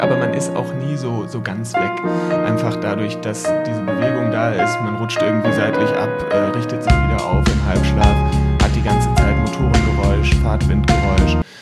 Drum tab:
HH |----------------|----------------|----------------|x-x-x-x-x-x-x-x-|
CP |----------------|----------------|----------------|----x-------x---|
SD |----------------|----------------|----------------|----o-------o---|
FT |----------------|----------------|----------------|----------------|
BD |----------------|----------------|----------------|o---o---o---o---|

HH |x-x-x-x-x-x-x-x-|
CP |----x-------x---|
SD |----o-------o---|
FT |------o---o--o--|
BD |o---o---o---o-o-|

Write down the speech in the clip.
Aber man ist auch nie so, so ganz weg. Einfach dadurch, dass diese Bewegung da ist, man rutscht irgendwie seitlich ab, äh, richtet sich wieder auf im Halbschlaf, hat die ganze Zeit Motorengeräusch, Fahrtwindgeräusch.